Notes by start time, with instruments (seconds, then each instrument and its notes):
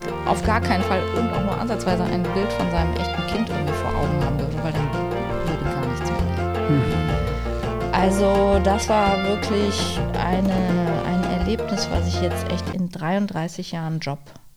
Already playing: upright bass D#2, grand piano F3 F4 F5
0.08 horn section G4 A#4, cowbell, high conga, long guiro
0.26 grand piano F3 F4 F5, trombone section F3, horn section G4 A#4, high conga, low agogo, claves
0.43 upright bass F2, horn section D#4, cowbell, high conga, low timbale, low agogo, short guiro
0.48 horn section G4
0.61 grand piano F3 F4 F5, horn section F4 A4, cowbell, high conga, short guiro
0.80 trombone section A3, cowbell, high conga, low agogo, long guiro, claves
0.97 grand piano A3 A4 C5, high conga
1.16 trombone section F3, grand piano F3 F4 F5, cowbell, high conga, low timbale, low agogo, short guiro
1.33 upright bass A#1, grand piano A#3 A4 D5, cowbell, high conga, low conga, low agogo, short guiro, claves
1.52 cowbell, high conga, low conga, long guiro
1.70 grand piano A#3 F4 D5, high conga, low agogo
1.88 upright bass A#1, trombone section A3, cowbell, high conga, low timbale, low agogo, short guiro, claves
2.05 grand piano F3 F4 F5, cowbell, high conga, short guiro
2.24 grand piano F3 F4 F5, trombone section G3, horn section F4 A#4, cowbell, high conga, low agogo, long guiro
2.42 grand piano A#3 A#4 D5, high conga
2.59 cowbell, high conga, low timbale, low agogo, short guiro, claves
2.77 upright bass D#2, grand piano F3 F4 F5, low agogo, short guiro
2.96 horn section A#4 F5, cowbell, high conga, long guiro
3.14 trombone section F3, grand piano F3 F4 F5, horn section D5 F5, high conga, low agogo, claves
3.31 upright bass F2, horn section A#4 D#5, cowbell, high conga, low timbale, low agogo, short guiro
3.49 grand piano F3 F4 F5, horn section A#4 D5, cowbell, high conga, short guiro
3.67 trombone section A3, horn section A4 C5, cowbell, high conga, low agogo, long guiro, claves
3.85 grand piano A3 A4 C5, high conga
4.03 grand piano F3 F4 F5, trombone section F3, cowbell, high conga, low timbale, low agogo, short guiro
4.20 upright bass A#1, grand piano A#3 A#4 D5, cowbell, high conga, low conga, low agogo, short guiro, claves
4.39 cowbell, high conga, long guiro
4.57 grand piano A#3 A#4 D5, high conga, low agogo
4.75 upright bass A#1, trombone section A3, horn section F4 A#4, cowbell, high conga, low timbale, low agogo, short guiro, claves
4.93 grand piano F3 F4 F5, cowbell, high conga, short guiro
5.11 grand piano F3 F4 F5, trombone section G3, horn section A#4 D5, cowbell, high conga, low agogo, long guiro
5.29 grand piano A#3 F4 D5, horn section A4 C5, high conga
5.46 cowbell, high conga, low timbale, low agogo, short guiro, claves
5.64 upright bass D#2, grand piano F3 F4 F5, low agogo, short guiro
5.83 horn section G4 A#4, cowbell, high conga, long guiro
6.01 grand piano F3 F4 F5, trombone section F3, horn section G4 A#4, high conga, low agogo, claves
6.19 upright bass F2, horn section D#4 G4, cowbell, high conga, low timbale, low agogo, short guiro
6.37 grand piano F3 F4 F5, horn section F4, cowbell, high conga, short guiro
6.41 horn section A4
6.54 trombone section A3, cowbell, high conga, low agogo, long guiro, claves
6.73 grand piano A3 A4 C5, high conga
6.91 grand piano F3 F4 F5, trombone section F3, cowbell, high conga, low timbale, low agogo, short guiro
7.08 upright bass A#1, grand piano A#3 A4 D5, cowbell, high conga, low conga, low agogo, short guiro, claves
7.27 cowbell, high conga, low conga, long guiro
7.45 grand piano A#3 F4 D5, high conga, low agogo
7.63 upright bass A#1, trombone section A3, cowbell, high conga, low timbale, low agogo, short guiro, claves
7.80 grand piano F3 F4 F5, cowbell, high conga, short guiro
7.98 grand piano F3 F4 F5, trombone section G3, horn section F4 A#4, cowbell, high conga, low agogo, long guiro
8.16 grand piano A#3 A#4 D5, high conga
8.35 cowbell, high conga, low timbale, low agogo, short guiro, claves
8.52 upright bass D#2, grand piano F3 F4 F5, low agogo, short guiro
8.70 horn section A#4 F5, cowbell, high conga, long guiro
8.88 trombone section F3, grand piano F3 F4 F5, horn section D5 F5, high conga, low agogo, claves
9.06 upright bass F2, cowbell, high conga, low timbale, low agogo, short guiro
9.24 grand piano F3 F4 F5, cowbell, high conga, short guiro
9.42 trombone section A3, horn section F4 A4, cowbell, high conga, high timbale, low agogo, long guiro, claves
9.60 grand piano A3 A4 C5, horn section F4 A4, high conga, high timbale
9.78 grand piano F3 F4 F5, trombone section F3, cowbell, high conga, low timbale, low agogo, short guiro
9.96 upright bass A#1, grand piano A#3 A#4 D5, cowbell, high conga, low conga, low agogo, short guiro, claves
10.14 cowbell, high conga, low timbale, long guiro
10.33 grand piano A#3 A#4 D5, high bongo, high conga, low agogo
10.45 low bongo
10.51 upright bass A#1, trombone section A3, cowbell, high conga, low timbale, low agogo, short guiro, claves
10.58 low bongo
10.68 grand piano F3 F4 F5, trumpet section A#4, cowbell, low bongo, high conga, low timbale, short guiro
10.86 grand piano F3 F4 F5, trombone section G3, trumpet section D5, cowbell, high conga, low agogo, long guiro
11.05 trumpet section F5, high conga
11.22 grand piano F3 F4 F5, cowbell, high conga, low timbale, low agogo, short guiro, claves
11.40 upright bass D#2, low agogo, short guiro
11.59 grand piano A#3 A#4 D#5, trumpet section F5, cowbell, high conga, long guiro
11.76 trombone section F3, grand piano A#3 A#4 D#5, high conga, low agogo, claves
11.94 upright bass F2, cowbell, high conga, low timbale, low agogo, short guiro
12.13 grand piano F3 F4 F5, trumpet section D#5, cowbell, high conga, short guiro
12.30 trombone section A3, cowbell, high conga, low agogo, long guiro, claves
12.49 grand piano A3 A4 C5, trumpet section D5, high conga
12.67 trombone section F3, trumpet section C5, cowbell, high conga, low timbale, low agogo, short guiro